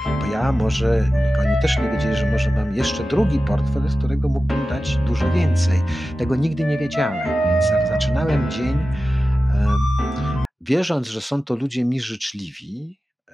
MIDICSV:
0, 0, Header, 1, 5, 480
1, 0, Start_track
1, 0, Tempo, 684932
1, 44, Time_signature, 4, 2, 24, 8
1, 7324, End_track
2, 0, Start_track
2, 0, Title_t, "Flute"
2, 0, Program_c, 0, 73
2, 0, Note_on_c, 0, 84, 96
2, 271, Note_off_c, 0, 84, 0
2, 784, Note_on_c, 0, 74, 87
2, 1016, Note_on_c, 0, 76, 92
2, 1026, Note_off_c, 0, 74, 0
2, 1131, Note_off_c, 0, 76, 0
2, 1136, Note_on_c, 0, 78, 81
2, 1238, Note_on_c, 0, 74, 102
2, 1249, Note_off_c, 0, 78, 0
2, 1939, Note_off_c, 0, 74, 0
2, 4615, Note_on_c, 0, 74, 82
2, 4842, Note_off_c, 0, 74, 0
2, 4855, Note_on_c, 0, 76, 86
2, 4970, Note_off_c, 0, 76, 0
2, 4976, Note_on_c, 0, 77, 89
2, 5081, Note_on_c, 0, 75, 114
2, 5092, Note_off_c, 0, 77, 0
2, 5781, Note_off_c, 0, 75, 0
2, 6770, Note_on_c, 0, 86, 100
2, 7233, Note_off_c, 0, 86, 0
2, 7255, Note_on_c, 0, 84, 92
2, 7324, Note_off_c, 0, 84, 0
2, 7324, End_track
3, 0, Start_track
3, 0, Title_t, "Grand piano"
3, 0, Program_c, 1, 0
3, 34, Note_on_c, 1, 57, 71
3, 38, Note_on_c, 1, 64, 65
3, 39, Note_on_c, 1, 60, 66
3, 41, Note_on_c, 1, 67, 60
3, 45, Note_on_c, 1, 74, 77
3, 869, Note_off_c, 1, 57, 0
3, 872, Note_off_c, 1, 60, 0
3, 872, Note_off_c, 1, 64, 0
3, 873, Note_off_c, 1, 67, 0
3, 875, Note_off_c, 1, 74, 0
3, 1236, Note_on_c, 1, 57, 68
3, 1238, Note_on_c, 1, 60, 66
3, 1243, Note_on_c, 1, 64, 66
3, 1244, Note_on_c, 1, 69, 85
3, 1248, Note_on_c, 1, 67, 63
3, 1865, Note_off_c, 1, 57, 0
3, 1866, Note_off_c, 1, 60, 0
3, 1868, Note_off_c, 1, 64, 0
3, 1869, Note_off_c, 1, 69, 0
3, 1871, Note_off_c, 1, 67, 0
3, 1960, Note_on_c, 1, 58, 85
3, 1962, Note_on_c, 1, 61, 83
3, 1965, Note_on_c, 1, 65, 76
3, 1965, Note_on_c, 1, 68, 80
3, 1966, Note_on_c, 1, 72, 95
3, 2792, Note_off_c, 1, 58, 0
3, 2793, Note_off_c, 1, 61, 0
3, 2794, Note_off_c, 1, 65, 0
3, 2794, Note_off_c, 1, 68, 0
3, 2795, Note_off_c, 1, 72, 0
3, 3150, Note_on_c, 1, 58, 87
3, 3151, Note_on_c, 1, 61, 78
3, 3154, Note_on_c, 1, 65, 79
3, 3155, Note_on_c, 1, 68, 77
3, 3157, Note_on_c, 1, 72, 92
3, 3635, Note_off_c, 1, 58, 0
3, 3637, Note_off_c, 1, 61, 0
3, 3638, Note_off_c, 1, 65, 0
3, 3638, Note_off_c, 1, 68, 0
3, 3639, Note_off_c, 1, 72, 0
3, 3645, Note_on_c, 1, 58, 95
3, 3646, Note_on_c, 1, 62, 90
3, 3646, Note_on_c, 1, 63, 81
3, 3650, Note_on_c, 1, 67, 85
3, 3650, Note_on_c, 1, 72, 101
3, 4474, Note_off_c, 1, 58, 0
3, 4475, Note_off_c, 1, 62, 0
3, 4475, Note_off_c, 1, 63, 0
3, 4477, Note_off_c, 1, 67, 0
3, 4477, Note_off_c, 1, 72, 0
3, 5078, Note_on_c, 1, 58, 70
3, 5081, Note_on_c, 1, 63, 65
3, 5082, Note_on_c, 1, 60, 67
3, 5082, Note_on_c, 1, 67, 64
3, 5086, Note_on_c, 1, 69, 81
3, 5706, Note_off_c, 1, 58, 0
3, 5707, Note_off_c, 1, 63, 0
3, 5708, Note_off_c, 1, 60, 0
3, 5708, Note_off_c, 1, 67, 0
3, 5710, Note_off_c, 1, 69, 0
3, 5804, Note_on_c, 1, 57, 82
3, 5807, Note_on_c, 1, 60, 82
3, 5807, Note_on_c, 1, 64, 77
3, 5809, Note_on_c, 1, 71, 92
3, 5811, Note_on_c, 1, 67, 74
3, 6635, Note_off_c, 1, 57, 0
3, 6636, Note_off_c, 1, 60, 0
3, 6637, Note_off_c, 1, 64, 0
3, 6637, Note_off_c, 1, 71, 0
3, 6638, Note_off_c, 1, 67, 0
3, 6997, Note_on_c, 1, 57, 73
3, 6998, Note_on_c, 1, 60, 70
3, 7004, Note_on_c, 1, 64, 65
3, 7005, Note_on_c, 1, 67, 70
3, 7007, Note_on_c, 1, 59, 76
3, 7324, Note_off_c, 1, 57, 0
3, 7324, Note_off_c, 1, 59, 0
3, 7324, Note_off_c, 1, 60, 0
3, 7324, Note_off_c, 1, 64, 0
3, 7324, Note_off_c, 1, 67, 0
3, 7324, End_track
4, 0, Start_track
4, 0, Title_t, "Fingered electric bass"
4, 0, Program_c, 2, 33
4, 40, Note_on_c, 2, 38, 85
4, 149, Note_off_c, 2, 38, 0
4, 285, Note_on_c, 2, 36, 86
4, 392, Note_off_c, 2, 36, 0
4, 409, Note_on_c, 2, 36, 72
4, 503, Note_off_c, 2, 36, 0
4, 521, Note_on_c, 2, 36, 86
4, 1226, Note_off_c, 2, 36, 0
4, 1370, Note_on_c, 2, 38, 72
4, 1463, Note_off_c, 2, 38, 0
4, 1487, Note_on_c, 2, 36, 81
4, 1792, Note_off_c, 2, 36, 0
4, 1961, Note_on_c, 2, 39, 91
4, 2070, Note_off_c, 2, 39, 0
4, 2209, Note_on_c, 2, 37, 82
4, 2314, Note_off_c, 2, 37, 0
4, 2342, Note_on_c, 2, 37, 77
4, 2430, Note_off_c, 2, 37, 0
4, 2448, Note_on_c, 2, 37, 93
4, 3150, Note_off_c, 2, 37, 0
4, 3294, Note_on_c, 2, 39, 82
4, 3385, Note_off_c, 2, 39, 0
4, 3407, Note_on_c, 2, 37, 84
4, 3604, Note_off_c, 2, 37, 0
4, 3642, Note_on_c, 2, 41, 95
4, 4041, Note_off_c, 2, 41, 0
4, 4127, Note_on_c, 2, 39, 82
4, 4232, Note_off_c, 2, 39, 0
4, 4254, Note_on_c, 2, 39, 68
4, 4345, Note_off_c, 2, 39, 0
4, 4364, Note_on_c, 2, 39, 87
4, 5068, Note_off_c, 2, 39, 0
4, 5216, Note_on_c, 2, 41, 78
4, 5306, Note_off_c, 2, 41, 0
4, 5316, Note_on_c, 2, 33, 80
4, 5436, Note_off_c, 2, 33, 0
4, 5450, Note_on_c, 2, 34, 78
4, 5550, Note_off_c, 2, 34, 0
4, 5564, Note_on_c, 2, 36, 78
4, 5680, Note_off_c, 2, 36, 0
4, 5693, Note_on_c, 2, 38, 74
4, 5792, Note_off_c, 2, 38, 0
4, 5804, Note_on_c, 2, 38, 87
4, 5911, Note_off_c, 2, 38, 0
4, 6046, Note_on_c, 2, 36, 78
4, 6152, Note_off_c, 2, 36, 0
4, 6177, Note_on_c, 2, 36, 73
4, 6267, Note_off_c, 2, 36, 0
4, 6277, Note_on_c, 2, 36, 85
4, 6985, Note_off_c, 2, 36, 0
4, 7131, Note_on_c, 2, 38, 81
4, 7224, Note_off_c, 2, 38, 0
4, 7240, Note_on_c, 2, 36, 83
4, 7324, Note_off_c, 2, 36, 0
4, 7324, End_track
5, 0, Start_track
5, 0, Title_t, "Muted fingered electric bass strokes"
5, 1856, Note_on_c, 9, 29, 35
5, 1926, Note_off_c, 9, 29, 0
5, 7324, End_track
0, 0, End_of_file